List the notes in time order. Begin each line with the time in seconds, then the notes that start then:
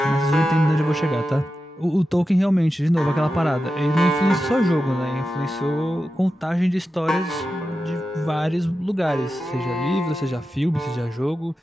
0.00 C#3
0.32 E3
0.65 C#3
0.77 D3
2.97 A#2
3.30 C3
3.42 C3
3.63 D3
3.97 D3
4.30 C3
4.42 C3
4.75 A#2
7.08 D#3
7.29 D3
7.40 C3
7.61 G#2
9.06 D3
9.28 C3
9.40 F3
10.74 D3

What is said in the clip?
mas vocês vão entender onde eu vou chegar, tá? O, o, Tolkien realmente, de novo, aquela parada, ele não influenciou só o jogo, né? Influenciou contagem de histórias de vários lugares, seja livro, seja filme, seja jogo.